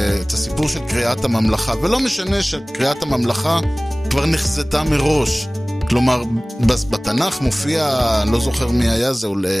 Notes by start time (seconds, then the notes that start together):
Already playing: C#2 A3 D4 F#4 C#5
0.08 F#3, kick, cabasa
0.22 cabasa
0.36 A3
0.49 A1 C#4, cabasa
0.63 D4, finger snap, cabasa
0.77 C#4, cabasa
0.90 G2 A3, kick
1.04 F#3, cabasa
1.17 A3, cabasa
1.31 C#4, cabasa
1.44 G1 D4, kick
1.58 A4, cabasa
1.72 D4, cabasa
1.86 C#4, cabasa
1.99 C#4, finger snap
2.13 cabasa
2.27 G1 G3, kick, cabasa
2.41 cabasa
2.49 A3
2.54 A3
2.62 G4
2.68 D4, cabasa
2.81 G4, finger snap, cabasa
2.95 A4, cabasa
3.09 G2 A3
3.22 G3, cabasa
3.36 A3, cabasa
3.48 D4 D5, cabasa
3.63 C#2 D4, kick
3.77 G4, cabasa
3.90 D4, cabasa
4.04 A3, cabasa
4.18 G3, finger snap
4.32 cabasa
4.45 G3, kick, cabasa
4.59 cabasa
4.72 A3
4.86 A1 D4, cabasa
5.00 G4, finger snap, cabasa
5.13 A4, cabasa
5.27 G2 A3, kick
5.41 G3, cabasa
5.54 A3, cabasa
5.68 D4, cabasa
5.81 D2 D4, kick
5.95 G4
6.09 D4, cabasa
6.23 A3, cabasa
6.36 G3
6.50 cabasa
6.63 G1 F#3, kick, cabasa
6.77 cabasa
6.80 cabasa
6.82 cabasa
6.84 cabasa
6.86 cabasa
6.88 A3, cabasa
7.04 C#4, cabasa
7.18 D4, finger snap, cabasa
7.31 F#4, cabasa
7.40 F#4
7.45 G2 A3
7.59 F#3 C#5, cabasa
7.72 A3, cabasa
7.86 C#4, cabasa
7.99 C#2 C#4, kick
8.13 D4, cabasa
8.27 C#4, cabasa
8.40 A3, cabasa
8.54 F#3, finger snap
8.68 cabasa
8.81 F#3, kick, cabasa
8.95 cabasa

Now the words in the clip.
את הסיפור של קריאת הממלכה, ולא משנה שקריאת הממלכה כבר נחזתה מראש. כלומר, בתנ"ך מופיע, לא זוכר מי היה זה,